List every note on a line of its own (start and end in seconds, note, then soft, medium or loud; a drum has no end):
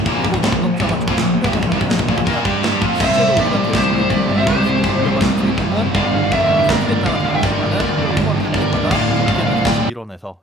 0.06 0.23 A#1 loud
0.06 0.24 A#2 loud
0.06 0.24 F3 loud
0.06 0.25 A#3 loud
0.06 kick loud
0.06 china medium
0.25 0.33 A#1 loud
0.25 0.33 A#2 medium
0.25 0.32 F3 medium
0.25 kick loud
0.34 0.43 A#1 medium
0.34 0.42 A#2 medium
0.34 0.43 F3 medium
0.34 kick medium
0.42 0.52 C2 medium
0.42 0.51 C3 medium
0.42 0.52 G3 loud
0.42 snare loud
0.42 china medium
0.51 0.69 A#1 medium
0.51 0.67 A#2 medium
0.51 0.67 F3 medium
0.51 kick loud
0.80 0.89 C2 medium
0.80 0.88 C3 medium
0.80 0.89 G3 medium
0.80 kick loud
0.80 china medium
0.89 1.06 A#1 medium
0.89 1.04 A#2 medium
0.89 1.04 F3 medium
0.89 kick loud
1.08 1.15 F2 loud
1.08 1.16 F3 medium
1.08 1.17 C4 medium
1.08 kick loud
1.16 1.33 A#1 medium
1.16 1.32 A#2 medium
1.16 1.32 F3 medium
1.16 snare loud
1.16 china soft
1.44 1.53 C2 loud
1.44 1.53 C3 medium
1.44 1.54 G3 medium
1.44 kick loud
1.53 1.62 A#1 medium
1.53 1.62 A#2 medium
1.53 1.63 F3 medium
1.53 kick loud
1.53 china medium
1.63 1.71 A#1 medium
1.63 1.72 A#2 medium
1.63 1.72 F3 medium
1.63 kick medium
1.72 1.80 C2 loud
1.72 1.81 C3 loud
1.72 1.81 G3 loud
1.72 kick medium
1.81 1.88 A#1 medium
1.81 1.89 A#2 medium
1.81 1.90 F3 medium
1.81 kick medium
1.89 1.98 A#1 medium
1.89 1.98 A#2 medium
1.89 1.99 F3 medium
1.89 snare loud
1.89 china medium
1.99 2.08 A#1 medium
1.99 2.07 A#2 medium
1.99 2.07 F3 medium
1.99 kick loud
2.08 2.17 A#1 loud
2.08 2.17 A#2 medium
2.08 2.17 F3 loud
2.08 kick medium
2.18 2.26 A#1 medium
2.18 2.27 A#2 medium
2.18 2.27 F3 medium
2.18 kick medium
2.26 2.44 A#2 medium
2.26 2.44 A#3 medium
2.26 2.44 F4 medium
2.26 2.44 A#4 loud
2.26 kick loud
2.26 china medium
2.44 2.79 G2 medium
2.44 2.81 G3 loud
2.44 2.81 D4 loud
2.44 2.81 G4 loud
2.44 kick loud
2.63 snare loud
2.63 china medium
2.81 2.99 F2 medium
2.81 2.99 F3 loud
2.81 2.99 C4 loud
2.81 3.00 F4 loud
2.81 kick loud
2.99 3.17 C2 loud
2.99 3.08 C3 medium
2.99 3.08 G3 loud
2.99 3.08 C4 loud
2.99 3.35 C5 medium
2.99 3.38 E5 loud
2.99 kick loud
2.99 crash loud
2.99 china medium
3.09 3.17 C3 medium
3.09 3.17 G3 medium
3.17 3.35 C2 medium
3.17 3.26 C3 medium
3.17 3.26 G3 loud
3.17 3.38 C4 loud
3.27 3.36 C3 medium
3.27 3.36 G3 medium
3.37 3.54 A#1 medium
3.37 3.54 C3 medium
3.37 3.53 G3 medium
3.37 3.56 C4 medium
3.37 3.71 G4 medium
3.37 3.77 D5 loud
3.37 kick medium
3.37 china medium
3.55 3.72 A#1 medium
3.55 3.65 C3 medium
3.55 3.64 G3 medium
3.55 3.74 C4 medium
3.65 3.73 C3 medium
3.65 3.73 G3 medium
3.73 3.91 C2 loud
3.73 3.90 C3 medium
3.73 3.90 G3 medium
3.73 3.92 C4 loud
3.73 4.08 G4 medium
3.73 4.12 C5 medium
3.73 kick loud
3.73 snare loud
3.73 china medium
3.92 4.09 C2 loud
3.92 4.01 C3 medium
3.92 4.01 G3 medium
3.92 4.10 C4 loud
4.02 4.10 C3 medium
4.02 4.11 G3 medium
4.10 4.28 A#1 medium
4.10 4.28 C3 medium
4.10 4.27 G3 medium
4.10 4.28 C4 loud
4.10 4.37 G4 medium
4.10 4.37 D5 loud
4.10 kick medium
4.10 china medium
4.29 4.46 G1 medium
4.29 4.38 C3 medium
4.29 4.38 G3 medium
4.29 4.47 C4 loud
4.38 4.47 C3 medium
4.38 4.48 G3 medium
4.38 4.43 C5 medium
4.38 4.42 E5 loud
4.47 4.65 C2 loud
4.47 4.56 C3 medium
4.47 4.56 G3 medium
4.47 4.66 C4 loud
4.47 5.17 G4 medium
4.47 5.17 C5 medium
4.47 kick loud
4.47 china medium
4.57 4.65 C3 medium
4.57 4.65 G3 medium
4.66 4.83 C2 loud
4.66 4.74 C3 medium
4.66 4.74 G3 medium
4.66 4.84 C4 medium
4.75 4.83 C3 medium
4.75 4.84 G3 medium
4.84 5.02 G1 loud
4.84 5.01 C3 medium
4.84 5.01 G3 loud
4.84 5.02 C4 loud
4.84 kick medium
4.84 china medium
5.03 5.20 A#1 medium
5.03 5.11 C3 medium
5.03 5.10 G3 medium
5.03 5.21 C4 medium
5.12 5.20 C3 medium
5.12 5.21 G3 medium
5.21 5.39 C2 loud
5.21 5.38 C3 medium
5.21 5.38 G3 medium
5.21 5.40 C4 loud
5.21 kick loud
5.21 snare loud
5.21 china medium
5.39 5.57 C2 medium
5.39 5.47 C3 medium
5.39 5.47 G3 medium
5.39 5.59 C4 loud
5.48 5.56 C3 medium
5.48 5.57 G3 medium
5.57 5.93 F#1 medium
5.57 5.74 C3 medium
5.57 5.75 G3 medium
5.57 5.77 C4 loud
5.57 kick medium
5.57 china medium
5.77 5.85 C3 medium
5.77 5.85 G3 medium
5.77 5.95 C4 loud
5.86 5.95 C3 medium
5.86 5.95 G3 medium
5.94 6.12 G1 loud
5.94 6.03 G2 medium
5.94 6.03 D3 loud
5.94 6.04 G3 loud
5.94 6.30 D5 medium
5.94 6.30 F5 medium
5.94 kick loud
5.94 china medium
6.04 6.12 G2 medium
6.04 6.12 D3 medium
6.13 6.31 G1 loud
6.13 6.22 G2 medium
6.13 6.22 D3 medium
6.13 6.33 G3 medium
6.23 6.31 G2 medium
6.23 6.32 D3 medium
6.32 6.49 F2 loud
6.32 6.49 G2 medium
6.32 6.49 D3 loud
6.32 6.52 G3 loud
6.32 6.68 A#4 medium
6.32 6.69 E5 loud
6.32 kick medium
6.32 china medium
6.50 6.67 F1 loud
6.50 6.58 G2 medium
6.50 6.58 D3 medium
6.50 6.70 G3 medium
6.59 6.67 G2 medium
6.59 6.68 D3 medium
6.69 6.86 G1 medium
6.69 6.85 G2 medium
6.69 6.85 D3 medium
6.69 6.88 G3 loud
6.69 7.04 A#4 medium
6.69 7.03 D5 loud
6.69 kick loud
6.69 snare loud
6.69 china medium
6.86 7.04 G1 medium
6.86 6.96 G2 medium
6.86 6.95 D3 medium
6.86 7.06 G3 loud
6.96 7.05 G2 medium
6.96 7.05 D3 medium
7.06 7.23 F1 medium
7.06 7.23 G2 medium
7.06 7.23 D3 medium
7.06 7.24 G3 loud
7.06 7.33 D5 medium
7.06 7.35 F5 loud
7.06 kick medium
7.06 china medium
7.24 7.41 D2 medium
7.24 7.34 G2 medium
7.24 7.33 D3 medium
7.24 7.43 G3 loud
7.34 7.43 G2 medium
7.34 7.43 D3 medium
7.34 7.43 E5 loud
7.34 7.43 G5 loud
7.43 7.60 G1 loud
7.43 7.52 G2 medium
7.43 7.52 D3 loud
7.43 7.63 G3 loud
7.43 8.14 A#4 medium
7.43 8.13 D5 loud
7.43 kick loud
7.43 china medium
7.53 7.62 G2 medium
7.53 7.61 D3 medium
7.61 7.79 G1 loud
7.61 7.71 G2 medium
7.61 7.71 D3 medium
7.61 7.81 G3 medium
7.72 7.80 G2 medium
7.72 7.80 D3 medium
7.80 7.98 D2 medium
7.80 7.97 G2 medium
7.80 7.97 D3 medium
7.80 7.99 G3 loud
7.80 kick medium
7.80 china medium
7.99 8.16 F1 loud
7.99 8.08 G2 medium
7.99 8.08 D3 medium
7.99 8.18 G3 medium
8.10 8.16 G2 medium
8.10 8.16 D3 medium
8.17 8.35 G1 loud
8.17 8.34 G2 medium
8.17 8.34 D3 medium
8.17 8.35 G3 loud
8.17 kick loud
8.35 8.53 G1 medium
8.35 8.44 G2 medium
8.35 8.44 D3 medium
8.35 8.54 G3 medium
8.45 8.53 G2 medium
8.45 8.53 D3 medium
8.53 8.89 G1 medium
8.53 8.71 G2 medium
8.53 8.71 D3 medium
8.53 8.73 G3 loud
8.53 8.89 A#4 medium
8.53 8.91 D5 medium
8.53 kick medium
8.72 8.82 G2 medium
8.72 8.82 D3 medium
8.72 8.91 G3 loud
8.72 floor tom medium
8.83 8.91 G2 medium
8.83 8.92 D3 medium
8.91 9.08 D1 loud
8.91 8.99 D2 loud
8.91 9.00 A2 loud
8.91 9.00 D3 loud
8.91 9.25 D5 medium
8.91 9.25 F5 medium
8.91 kick loud
8.91 china medium
8.91 crash loud
9.01 9.10 D2 medium
9.01 9.10 A2 medium
9.09 9.27 D1 medium
9.09 9.19 D2 medium
9.09 9.19 A2 medium
9.09 9.27 D3 medium
9.20 9.28 D2 medium
9.20 9.28 A2 medium
9.27 9.45 C2 medium
9.27 9.45 D2 medium
9.27 9.45 A2 loud
9.27 9.44 D3 loud
9.27 9.62 D5 medium
9.27 9.65 F5 loud
9.27 kick medium
9.27 china medium
9.45 9.63 C2 loud
9.45 9.55 D2 medium
9.45 9.54 A2 medium
9.45 9.63 D3 loud
9.56 9.64 D2 medium
9.56 9.64 A2 medium
9.65 9.82 D1 loud
9.65 9.82 D2 medium
9.65 9.82 A2 medium
9.65 9.82 D3 loud
9.65 9.90 D5 loud
9.65 9.90 G5 loud
9.65 kick loud
9.65 snare loud
9.65 china medium
9.83 9.90 D1 loud
9.83 9.90 D2 medium
9.83 9.90 A2 loud
9.83 9.90 D3 loud